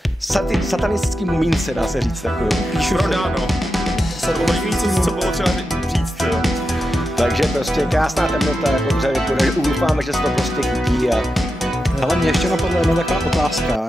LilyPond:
<<
  \new Staff \with { instrumentName = "String machine" } { \time 4/4 \key e \minor \tempo 4 = 122 r1 | r1 | r1 | r1 |
r1 | r1 | <b' e'' g'' e'''>1 | }
  \new Staff \with { instrumentName = "Analog polysynth" } { \time 4/4 \key e \minor r8 <b e' g' b'>4 <b e' g' b'>4 <b e' g' b'>16 r8. <b e' g' b'>16 r16 | r8 <b e' g' b'>4 <b e' g' b'>4 <b e' g' b'>16 r8. <b e' g' b'>16 r16 | r8 <b e' g' b'>4 <b e' g' b'>4 <b e' g' b'>16 r8. <b e' g' b'>16 r16 | r8 <b e' g' b'>4 <b e' g' b'>4 <b e' g' b'>16 r8. <b e' g' b'>16 r16 |
r8 <c' e' a' c''>4 <c' e' a' c''>4 <c' e' a' fis''>16 r8. <c' e' a' c''>16 r16 | r8 <b dis' fis' b'>4 <b dis' fis' b'>4 <b dis' fis' b'>16 r8. <b dis' fis' b'>16 r16 | r8 <b e' g' b'>4 <b e' g' b'>4 <b e' g' b'>16 r8. <b e' g' b'>16 r16 | }
  \new Staff \with { instrumentName = "Clean electric guitar" } { \time 4/4 \key e \minor r1 | e16 r16 e''16 b16 b16 r16 b16 b16 e16 r16 e''16 b16 b16 r16 b16 b16 | e16 r16 e''16 b16 b16 r16 b16 b16 e16 r16 e''16 b16 b16 r16 b16 b16 | e16 r16 e''16 b16 b16 r16 b16 b16 e16 r16 e''16 b16 b16 r16 b16 b16 |
e16 r16 e''16 c'16 c'16 r16 c'16 c'16 e16 r16 e''16 c'16 c'16 r16 c'16 c'16 | dis16 r16 dis''16 b16 b16 r16 b16 b16 dis16 r16 dis''16 b16 b16 r16 b16 b16 | e16 r16 e''16 b16 b16 r16 b16 b16 e16 r16 e''16 b16 b16 r16 b16 b16 | }
  \new Staff \with { instrumentName = "Analog synth bass" } { \clef bass \time 4/4 \key e \minor e,,16 r16 e,,16 e,,16 e,,16 r16 e,,16 e,16 e,,16 r16 e,,16 e,,16 e,,16 r16 e,,16 e,,16 | e,,16 r16 e,16 e,,16 e,,16 r16 e,,16 e,,16 b,,16 r16 e,,16 e,,16 e,,16 r16 e,,16 e,,16 | e,,16 r16 e,,16 e,,16 e,,16 r16 e,,16 e,16 e,,16 r16 e,,16 e,,16 e,,16 r16 e,,16 e,,16 | e,,16 r16 e,16 e,,16 e,,16 r16 e,,16 e,,16 b,,16 r16 e,,16 e,,16 e,,16 r16 e,,16 e,,16 |
a,,16 r16 a,,16 a,,16 a,,16 r16 a,,16 a,16 a,,16 r16 a,,16 a,,16 a,,16 r16 a,,16 a,,16 | b,,16 r16 fis,,16 b,,16 b,,16 r16 b,,16 b,,16 fis,,16 r16 b,,16 b,,16 fis,,16 r16 fis,,16 b,,16 | e,,16 r16 e,,16 e,,16 e,,16 r16 e,,16 e,16 e,,16 r16 e,,16 e,,16 e,,16 r16 e,,16 e,,16 | }
  \new DrumStaff \with { instrumentName = "Drums" } \drummode { \time 4/4 bd4 <bd sn>8 bd8 bd4 <bd sn>4 | bd4 <bd sn>8 bd8 <bd sn>16 sn8 sn16 <bd sn>16 sn16 sn16 sn16 | <cymc hh bd>16 hh16 hh16 hh16 <hh bd sn>16 hh16 <hh bd>16 hh16 <hh bd>16 hh16 hh16 hh16 <hh bd sn>16 hh16 hh16 hh16 | <hh bd>16 hh16 hh16 <hh sn>16 <hh bd sn>16 hh16 hh16 hh16 <hh bd>16 hh16 hh16 hh16 <hh bd sn>16 hh16 hh16 hh16 |
<hh bd>16 hh16 hh16 hh16 <hh bd sn>16 hh16 <hh bd>16 hh16 <hh bd>16 hh16 hh16 hh16 <hh bd sn>16 hh16 hh16 hh16 | <hh bd>16 hh16 hh16 <hh sn>16 <hh bd sn>16 hh16 hh16 hh16 <hh bd>16 hh16 hh16 hh16 <hh bd sn>16 hh16 hh16 hh16 | <hh bd>16 hh16 hh16 hh16 <hh bd sn>16 hh16 <hh bd>16 hh16 <hh bd>16 hh16 hh16 hh16 <hh bd sn>16 hh16 hh16 hh16 | }
>>